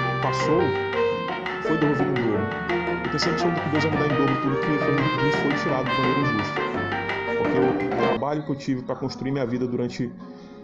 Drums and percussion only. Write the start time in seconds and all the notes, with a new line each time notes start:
0.05 high conga
0.23 high conga, high timbale
0.40 high conga, high timbale, claves
0.75 high conga, high timbale
0.93 high conga, high timbale, claves
1.11 high conga
1.28 high conga, high timbale
1.46 high conga, high timbale, claves
1.64 high conga
1.82 high conga, high timbale
1.99 high conga
2.16 high conga, low conga, high timbale, claves
2.35 high conga
2.52 high conga, high timbale
2.69 high timbale, claves
2.87 high bongo, high conga
3.04 high bongo, high conga, high timbale
3.22 high bongo, high conga, high timbale, claves
3.40 high bongo
3.57 high bongo, high conga, high timbale
3.75 high bongo, high conga, high timbale, claves
3.92 high bongo, low bongo, high conga, low timbale
4.10 high conga, high timbale
4.27 high bongo, high conga, high timbale, claves
4.46 high bongo, high conga
4.63 high bongo, high conga, high timbale
4.81 high bongo, high conga
4.98 high bongo, high conga, low conga, high timbale, claves
5.16 high conga
5.33 high bongo, low bongo, high conga, high timbale, low timbale
5.51 high timbale, claves
5.68 high bongo, high conga
5.86 high bongo, high conga, high timbale
6.03 high bongo, high conga, high timbale, claves
6.22 high bongo
6.39 high bongo, high conga, high timbale
6.56 high bongo, high conga, high timbale, claves
6.74 high bongo, low bongo, high conga, low timbale
6.92 high conga, high timbale
7.09 high bongo, high conga, high timbale, claves
7.27 high bongo, high conga
7.44 high bongo, high conga, high timbale
7.56 high timbale
7.62 high bongo, high conga
7.68 high timbale
7.80 low bongo, high conga, low conga, claves
7.92 low timbale
7.97 low bongo, high conga
8.03 low timbale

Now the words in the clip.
passou foi devolvido em dobro. Eu tenho sempre absoluto que Deus vai me dar em dobro tudo que foi, me foi tirado de maneira injusta. Porque o trabalho que eu tive para construir minha vida durante